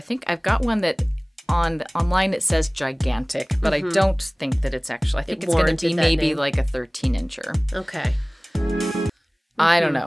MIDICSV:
0, 0, Header, 1, 4, 480
1, 0, Start_track
1, 0, Tempo, 504202
1, 461, Time_signature, 4, 2, 24, 8
1, 8658, End_track
2, 0, Start_track
2, 0, Title_t, "String machine"
2, 0, Program_c, 0, 50
2, 8139, Note_on_c, 0, 80, 87
2, 8140, Note_on_c, 0, 68, 85
2, 8658, Note_off_c, 0, 68, 0
2, 8658, Note_off_c, 0, 80, 0
2, 8658, End_track
3, 0, Start_track
3, 0, Title_t, "Tonewheel organ"
3, 0, Program_c, 1, 16
3, 8136, Note_on_c, 1, 54, 78
3, 8138, Note_on_c, 1, 57, 73
3, 8140, Note_on_c, 1, 61, 73
3, 8141, Note_on_c, 1, 64, 73
3, 8143, Note_on_c, 1, 68, 87
3, 8482, Note_off_c, 1, 54, 0
3, 8483, Note_off_c, 1, 57, 0
3, 8484, Note_off_c, 1, 61, 0
3, 8484, Note_off_c, 1, 64, 0
3, 8485, Note_off_c, 1, 68, 0
3, 8514, Note_on_c, 1, 54, 84
3, 8516, Note_on_c, 1, 57, 78
3, 8517, Note_on_c, 1, 61, 73
3, 8519, Note_on_c, 1, 64, 76
3, 8520, Note_on_c, 1, 68, 89
3, 8658, Note_off_c, 1, 54, 0
3, 8658, Note_off_c, 1, 57, 0
3, 8658, Note_off_c, 1, 61, 0
3, 8658, Note_off_c, 1, 64, 0
3, 8658, Note_off_c, 1, 68, 0
3, 8658, End_track
4, 0, Start_track
4, 0, Title_t, "Drums"
4, 461, Note_on_c, 9, 36, 109
4, 461, Note_on_c, 9, 42, 72
4, 556, Note_off_c, 9, 36, 0
4, 556, Note_off_c, 9, 42, 0
4, 598, Note_on_c, 9, 42, 34
4, 693, Note_off_c, 9, 42, 0
4, 941, Note_on_c, 9, 36, 113
4, 941, Note_on_c, 9, 42, 74
4, 1036, Note_off_c, 9, 36, 0
4, 1036, Note_off_c, 9, 42, 0
4, 1317, Note_on_c, 9, 42, 51
4, 1412, Note_off_c, 9, 42, 0
4, 1421, Note_on_c, 9, 36, 109
4, 1421, Note_on_c, 9, 42, 81
4, 1516, Note_off_c, 9, 36, 0
4, 1516, Note_off_c, 9, 42, 0
4, 1557, Note_on_c, 9, 42, 52
4, 1652, Note_off_c, 9, 42, 0
4, 1797, Note_on_c, 9, 42, 36
4, 1892, Note_off_c, 9, 42, 0
4, 1901, Note_on_c, 9, 36, 113
4, 1901, Note_on_c, 9, 42, 75
4, 1996, Note_off_c, 9, 36, 0
4, 1996, Note_off_c, 9, 42, 0
4, 2381, Note_on_c, 9, 36, 117
4, 2381, Note_on_c, 9, 42, 74
4, 2476, Note_off_c, 9, 36, 0
4, 2476, Note_off_c, 9, 42, 0
4, 2517, Note_on_c, 9, 42, 33
4, 2613, Note_off_c, 9, 42, 0
4, 2861, Note_on_c, 9, 36, 113
4, 2861, Note_on_c, 9, 42, 77
4, 2956, Note_off_c, 9, 36, 0
4, 2956, Note_off_c, 9, 42, 0
4, 3237, Note_on_c, 9, 42, 51
4, 3333, Note_off_c, 9, 42, 0
4, 3341, Note_on_c, 9, 36, 110
4, 3342, Note_on_c, 9, 42, 77
4, 3436, Note_off_c, 9, 36, 0
4, 3437, Note_off_c, 9, 42, 0
4, 3478, Note_on_c, 9, 42, 50
4, 3573, Note_off_c, 9, 42, 0
4, 3718, Note_on_c, 9, 42, 36
4, 3813, Note_off_c, 9, 42, 0
4, 3821, Note_on_c, 9, 36, 115
4, 3822, Note_on_c, 9, 42, 74
4, 3916, Note_off_c, 9, 36, 0
4, 3918, Note_off_c, 9, 42, 0
4, 4301, Note_on_c, 9, 36, 122
4, 4302, Note_on_c, 9, 42, 72
4, 4396, Note_off_c, 9, 36, 0
4, 4398, Note_off_c, 9, 42, 0
4, 4439, Note_on_c, 9, 42, 33
4, 4534, Note_off_c, 9, 42, 0
4, 4781, Note_on_c, 9, 36, 120
4, 4782, Note_on_c, 9, 42, 72
4, 4876, Note_off_c, 9, 36, 0
4, 4877, Note_off_c, 9, 42, 0
4, 5158, Note_on_c, 9, 42, 50
4, 5253, Note_off_c, 9, 42, 0
4, 5261, Note_on_c, 9, 36, 114
4, 5262, Note_on_c, 9, 42, 76
4, 5356, Note_off_c, 9, 36, 0
4, 5357, Note_off_c, 9, 42, 0
4, 5398, Note_on_c, 9, 42, 47
4, 5493, Note_off_c, 9, 42, 0
4, 5638, Note_on_c, 9, 42, 33
4, 5733, Note_off_c, 9, 42, 0
4, 5741, Note_on_c, 9, 36, 119
4, 5741, Note_on_c, 9, 42, 73
4, 5836, Note_off_c, 9, 36, 0
4, 5836, Note_off_c, 9, 42, 0
4, 6221, Note_on_c, 9, 36, 119
4, 6221, Note_on_c, 9, 42, 72
4, 6316, Note_off_c, 9, 36, 0
4, 6316, Note_off_c, 9, 42, 0
4, 6357, Note_on_c, 9, 42, 31
4, 6453, Note_off_c, 9, 42, 0
4, 6701, Note_on_c, 9, 36, 117
4, 6701, Note_on_c, 9, 42, 69
4, 6796, Note_off_c, 9, 36, 0
4, 6796, Note_off_c, 9, 42, 0
4, 6837, Note_on_c, 9, 42, 33
4, 6932, Note_off_c, 9, 42, 0
4, 7078, Note_on_c, 9, 42, 48
4, 7173, Note_off_c, 9, 42, 0
4, 7181, Note_on_c, 9, 36, 110
4, 7181, Note_on_c, 9, 42, 71
4, 7276, Note_off_c, 9, 36, 0
4, 7276, Note_off_c, 9, 42, 0
4, 7317, Note_on_c, 9, 42, 49
4, 7412, Note_off_c, 9, 42, 0
4, 7557, Note_on_c, 9, 42, 33
4, 7653, Note_off_c, 9, 42, 0
4, 7661, Note_on_c, 9, 36, 114
4, 7662, Note_on_c, 9, 42, 67
4, 7756, Note_off_c, 9, 36, 0
4, 7757, Note_off_c, 9, 42, 0
4, 8037, Note_on_c, 9, 42, 34
4, 8132, Note_off_c, 9, 42, 0
4, 8141, Note_on_c, 9, 36, 110
4, 8142, Note_on_c, 9, 42, 73
4, 8236, Note_off_c, 9, 36, 0
4, 8237, Note_off_c, 9, 42, 0
4, 8278, Note_on_c, 9, 42, 31
4, 8373, Note_off_c, 9, 42, 0
4, 8381, Note_on_c, 9, 46, 94
4, 8477, Note_off_c, 9, 46, 0
4, 8621, Note_on_c, 9, 36, 106
4, 8622, Note_on_c, 9, 42, 74
4, 8658, Note_off_c, 9, 36, 0
4, 8658, Note_off_c, 9, 42, 0
4, 8658, End_track
0, 0, End_of_file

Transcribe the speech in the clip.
think I've got one that on online it says gigantic, but I mm-hmm. don't think that it's actually. I think it's going to be maybe name. like a thirteen incher. Okay. I don't mm-hmm.